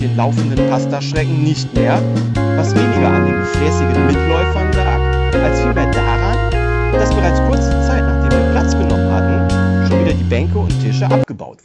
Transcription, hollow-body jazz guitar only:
0, 0, Header, 1, 2, 480
1, 0, Start_track
1, 0, Key_signature, -5, "minor"
1, 0, Tempo, 595829
1, 456, Time_signature, 4, 2, 24, 8
1, 9052, End_track
2, 0, Start_track
2, 0, Title_t, "Hollow-body jazz guitar"
2, 0, Program_c, 0, 26
2, 460, Note_on_c, 0, 58, 58
2, 466, Note_on_c, 0, 61, 59
2, 469, Note_on_c, 0, 68, 62
2, 470, Note_on_c, 0, 72, 66
2, 751, Note_off_c, 0, 58, 0
2, 754, Note_off_c, 0, 61, 0
2, 756, Note_off_c, 0, 68, 0
2, 756, Note_off_c, 0, 72, 0
2, 1419, Note_on_c, 0, 58, 52
2, 1421, Note_on_c, 0, 61, 58
2, 1423, Note_on_c, 0, 68, 64
2, 1430, Note_on_c, 0, 72, 55
2, 1711, Note_off_c, 0, 58, 0
2, 1712, Note_off_c, 0, 61, 0
2, 1713, Note_off_c, 0, 68, 0
2, 1716, Note_off_c, 0, 72, 0
2, 2378, Note_on_c, 0, 51, 57
2, 2384, Note_on_c, 0, 54, 57
2, 2387, Note_on_c, 0, 61, 63
2, 2390, Note_on_c, 0, 65, 58
2, 2670, Note_off_c, 0, 51, 0
2, 2674, Note_off_c, 0, 54, 0
2, 2675, Note_off_c, 0, 61, 0
2, 2676, Note_off_c, 0, 65, 0
2, 3184, Note_on_c, 0, 51, 53
2, 3184, Note_on_c, 0, 54, 58
2, 3186, Note_on_c, 0, 61, 60
2, 3194, Note_on_c, 0, 65, 53
2, 3321, Note_off_c, 0, 51, 0
2, 3321, Note_off_c, 0, 54, 0
2, 3322, Note_off_c, 0, 61, 0
2, 3326, Note_off_c, 0, 65, 0
2, 4295, Note_on_c, 0, 58, 55
2, 4300, Note_on_c, 0, 61, 57
2, 4300, Note_on_c, 0, 68, 64
2, 4302, Note_on_c, 0, 72, 62
2, 4589, Note_off_c, 0, 58, 0
2, 4591, Note_off_c, 0, 61, 0
2, 4592, Note_off_c, 0, 68, 0
2, 4592, Note_off_c, 0, 72, 0
2, 5579, Note_on_c, 0, 58, 65
2, 5585, Note_on_c, 0, 68, 61
2, 5588, Note_on_c, 0, 72, 66
2, 6183, Note_off_c, 0, 58, 0
2, 6187, Note_off_c, 0, 68, 0
2, 6188, Note_off_c, 0, 72, 0
2, 6694, Note_on_c, 0, 58, 62
2, 6696, Note_on_c, 0, 61, 61
2, 6696, Note_on_c, 0, 68, 65
2, 6702, Note_on_c, 0, 72, 69
2, 6989, Note_off_c, 0, 58, 0
2, 6990, Note_off_c, 0, 61, 0
2, 6990, Note_off_c, 0, 68, 0
2, 6993, Note_off_c, 0, 72, 0
2, 7983, Note_on_c, 0, 58, 71
2, 7983, Note_on_c, 0, 61, 71
2, 7988, Note_on_c, 0, 68, 73
2, 7993, Note_on_c, 0, 72, 69
2, 8121, Note_off_c, 0, 58, 0
2, 8121, Note_off_c, 0, 61, 0
2, 8124, Note_off_c, 0, 68, 0
2, 8126, Note_off_c, 0, 72, 0
2, 8945, Note_on_c, 0, 58, 63
2, 8946, Note_on_c, 0, 61, 61
2, 8952, Note_on_c, 0, 72, 67
2, 8953, Note_on_c, 0, 68, 61
2, 9052, Note_off_c, 0, 58, 0
2, 9052, Note_off_c, 0, 61, 0
2, 9052, Note_off_c, 0, 68, 0
2, 9052, Note_off_c, 0, 72, 0
2, 9052, End_track
0, 0, End_of_file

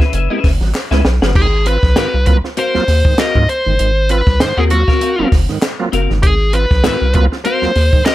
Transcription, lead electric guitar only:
0, 0, Header, 1, 2, 480
1, 0, Start_track
1, 0, Tempo, 610376
1, 1066, Time_signature, 4, 2, 24, 8
1, 6408, End_track
2, 0, Start_track
2, 0, Title_t, "Lead electric guitar"
2, 0, Program_c, 0, 29
2, 1070, Note_on_c, 0, 68, 90
2, 1311, Note_on_c, 0, 71, 96
2, 1315, Note_off_c, 0, 68, 0
2, 1775, Note_off_c, 0, 71, 0
2, 1784, Note_on_c, 0, 71, 95
2, 1849, Note_off_c, 0, 71, 0
2, 2035, Note_on_c, 0, 72, 108
2, 2509, Note_on_c, 0, 75, 115
2, 2524, Note_off_c, 0, 72, 0
2, 2731, Note_off_c, 0, 75, 0
2, 2745, Note_on_c, 0, 72, 112
2, 3230, Note_off_c, 0, 72, 0
2, 3233, Note_on_c, 0, 71, 92
2, 3464, Note_off_c, 0, 71, 0
2, 3467, Note_on_c, 0, 72, 105
2, 3599, Note_on_c, 0, 68, 94
2, 3604, Note_off_c, 0, 72, 0
2, 3638, Note_off_c, 0, 68, 0
2, 3703, Note_on_c, 0, 66, 78
2, 4152, Note_off_c, 0, 66, 0
2, 4897, Note_on_c, 0, 68, 96
2, 5138, Note_on_c, 0, 71, 90
2, 5148, Note_off_c, 0, 68, 0
2, 5612, Note_off_c, 0, 71, 0
2, 5621, Note_on_c, 0, 71, 86
2, 5686, Note_off_c, 0, 71, 0
2, 5855, Note_on_c, 0, 72, 96
2, 6308, Note_off_c, 0, 72, 0
2, 6338, Note_on_c, 0, 75, 117
2, 6408, Note_off_c, 0, 75, 0
2, 6408, End_track
0, 0, End_of_file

